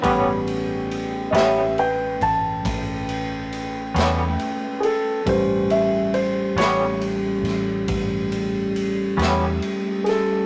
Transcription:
<<
  \new Staff \with { instrumentName = "Grand piano" } { \time 12/8 \key a \mixolydian \tempo 4. = 46 << { fis4 r8 <g' dis'' e''>8 <b' g''>8 a''2 r4 <gis' a'>8 | c''8 e''8 c''8 cis''8 r2. r8 <gis' a'>8 | } \\ { <g b cis'>4. r1 r8 | <g cis' b'>1. | } >> }
  \new Staff \with { instrumentName = "Tonewheel organ" } { \time 12/8 \key a \mixolydian <a cis' b' g''>1. | <g a cis' g'>1. | }
  \new Staff \with { instrumentName = "Clean electric guitar" } { \time 12/8 \key a \mixolydian <a, g b cis'>8 r4 <a, g b cis'>8 r2 r8 <a, g b cis'>8 r4 | r4. <a, g b cis'>8 r2 r8 <a, g b cis'>8 r4 | }
  \new Staff \with { instrumentName = "Fingered electric bass" } { \clef bass \time 12/8 \key a \mixolydian a,,4. a,,4 a,,8 a,,4. e,8 r4 | a,,4. a,,4 a,,8 a,,4. e,8 r4 | }
  \new DrumStaff \with { instrumentName = "Drums" } \drummode { \time 12/8 <bd cymr>8 cymr8 cymr8 <cymr sn>8 cymr8 <bd cymr>8 <bd cymr>8 cymr8 cymr8 <cymr sn>8 cymr8 cymr8 | <bd cymr>8 cymr8 cymr8 <cymr sn>8 cymr8 <cymr sn>8 <bd cymr>8 cymr8 cymr8 <cymr sn>8 cymr8 <cymr sn>8 | }
>>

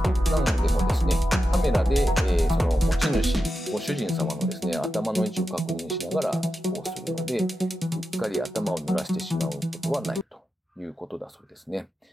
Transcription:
<<
  \new Staff \with { instrumentName = "Synth drone" } { \clef bass \time 4/4 \key c \lydian \tempo 4 = 141 <e b>1~ | <e b>1 | r1 | r1 |
r1 | r1 | }
  \new Staff \with { instrumentName = "Analog synth lead" } { \clef bass \time 4/4 \key c \lydian fis16 r16 e16 e16 r16 fis16 r16 fis16 r16 e16 e16 r16 fis16 r16 fis16 r16 | e16 e16 r16 fis16 r16 fis16 r16 e16 e16 r16 e16 r16 e16 e'16 b16 e16 | e16 r16 fis16 r16 fis16 r16 e16 e16 r16 fis16 r16 fis16 r16 e16 e16 r16 | fis16 r16 fis16 r16 e16 e16 r16 fis16 r16 fis16 r16 e16 e16 r16 fis16 r16 |
fis16 r16 e16 e16 r16 fis16 r16 fis16 r16 e16 e16 r16 fis16 r16 fis16 r16 | e16 e16 r16 fis16 r16 fis16 r16 e16 e16 r16 e16 r16 e16 r16 e16 g16 | }
  \new Staff \with { instrumentName = "Sub bass" } { \clef bass \time 4/4 \key c \lydian r16 e,,16 e,,16 e,,16 r16 e,,16 e,,16 e,,16 r16 e,,16 e,,16 e,,16 r16 e,,16 e,,16 e,,16 | r16 e,,16 e,,16 e,,16 r16 e,,16 e,,16 e,,16 r16 e,,16 e,,16 e,,16 r16 e,,16 e,,16 e,,16 | r1 | r1 |
r1 | r1 | }
  \new DrumStaff \with { instrumentName = "Drums" } \drummode { \time 4/4 <hh bd>16 hh16 hho16 hh16 <hc hh bd>16 hh16 hho16 hh16 <hh bd>16 hh16 hho16 hh16 <hc hh bd>16 hh16 hho16 hh16 | <hh bd>16 hh16 hho16 hh16 <hc hh bd>16 hh16 hho16 hh16 <hh bd>16 hho16 hho16 <hc hh>16 <hc hh sn>16 <hh sn>16 hho16 <hh sn>16 | <cymc hh>16 hh16 hh16 hh16 hh16 hh16 hh16 hh16 hh16 hh16 hh16 hh16 hh16 hh16 hh16 hh16 | hh16 hh16 hh16 hh16 hh16 hh16 hh16 hh16 hh16 hh16 hh16 hh16 hh16 hh16 hh16 hh16 |
hh16 hh16 hh16 hh16 hh16 hh16 hh16 hh16 hh16 hh16 hh16 hh16 hh16 hh16 hh16 hh16 | hh16 hh16 hh16 hh16 hh16 hh16 hh16 hh16 hh16 hh16 hh16 hh16 hh16 hh16 hh16 hh16 | }
>>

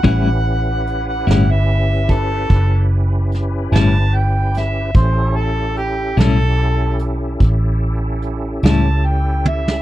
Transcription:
<<
  \new Staff \with { instrumentName = "Harmonica" } { \time 12/8 \key a \mixolydian \tempo 4. = 49 fis''4~ fis''16 fis''8 e''8. a'4 r4 a''8 g''8 e''8 | c''8 a'8 g'8 a'4 r2 a''8 g''8 e''8 | }
  \new Staff \with { instrumentName = "Tonewheel organ" } { \time 12/8 \key a \mixolydian <cis' e' g' b'>1. | <cis' e' g' a'>1. | }
  \new Staff \with { instrumentName = "Clean electric guitar" } { \time 12/8 \key a \mixolydian <a, g cis' e'>8 r4 <a, g cis' e'>8 r2 r8 <a, g cis' e'>8 r4 | r4. <a, g cis' e'>8 r2 r8 <a, g cis' e'>8 r4 | }
  \new Staff \with { instrumentName = "Fingered electric bass" } { \clef bass \time 12/8 \key a \mixolydian a,,4. g,,4. fis,,4. g,,4. | a,,4. b,,4. a,,4. cis,4. | }
  \new DrumStaff \with { instrumentName = "Drums" } \drummode { \time 12/8 <hh bd>4 hh8 <hh sn>4 <hh bd>8 <hh bd>4 <hh sn>8 <hh sn>4 <hh sn>8 | <hh bd>4 hh8 <hh sn>4 hh8 <hh bd>4 hh8 <hh sn>4 tommh16 sn16 | }
>>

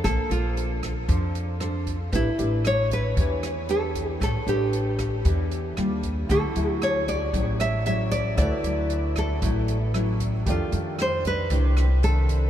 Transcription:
<<
  \new Staff \with { instrumentName = "Nylon-string guitar" } { \time 4/4 \key d \major \tempo 4 = 115 a'8 f'2. r8 | e'4 cis''8 b'4. a'4 | a'8 g'2. r8 | a'4 cis''8 d''4 e''8 e''8 d''8 |
d''4. a'2 r8 | f'4 c''8 b'4. a'4 | }
  \new Staff \with { instrumentName = "Grand piano" } { \time 4/4 \key d \major r1 | r1 | r1 | <e' fis' a' cis'''>1 |
<e' fis' a' b'>1 | <g' a' d''>1 | }
  \new Staff \with { instrumentName = "Nylon-string guitar" } { \time 4/4 \key d \major << { <d' a' c''>8 <d' a' c''>4. <d' a' c''>4 <d' a' c''>8 r8 | <d' g' b'>8 <d' g' b'>4. <d' g' b'>8 r8 <d' g' b'>4~ | <d' g' b'>8 <d' g' b'>4. <d' g' b'>4 <g d' f'>4 | <fis cis' e'>8 <fis cis' e'>4. <fis cis' e'>8 r8 <fis cis' e'>4 |
r8 <fis e'>4. <fis cis' e'>8 r8 <fis cis' e'>4 | <ees a d'>8 <ees a d'>4. <ees a d'>8 r8 <ees a d'>4 | } \\ { bes2 f2 | a2 e2 | a2 e4 r4 | d2 a,2 |
d2 a,2 | f,2 c2 | } >> }
  \new Staff \with { instrumentName = "Upright bass" } { \clef bass \time 4/4 \key d \major bes,,16 r16 bes,,4. f,2 | a,,16 r16 a,,4. e,2 | a,,16 r16 a,,4. e,4 ees,4 | d,16 r16 d,4. a,,2 |
d,16 r16 d,4. a,,2 | f,16 r16 f,4. c,2 | }
  \new DrumStaff \with { instrumentName = "Drums" } \drummode { \time 4/4 <hh bd ss>8 hh8 hh8 <hh bd ss>8 <hh bd>8 hh8 <hh ss>8 <hh bd>8 | <hh bd>8 hh8 <hh ss>8 <hh bd>8 <hh bd>8 <hh ss>8 hh8 <hh bd>8 | <hh bd ss>8 hh8 hh8 <hh bd ss>8 <hh bd>8 hh8 <hh ss>8 <hh bd>8 | <hh bd>8 hh8 <hh ss>8 <hh bd>8 <hh bd>8 <hh ss>8 hh8 <hh bd>8 |
<hh bd ss>8 hh8 hh8 <hh bd ss>8 <hh bd>8 hh8 <hh ss>8 <hh bd>8 | <hh bd>8 hh8 <hh ss>8 <hh bd>8 <hh bd>8 <hh ss>8 hh8 <hh bd>8 | }
>>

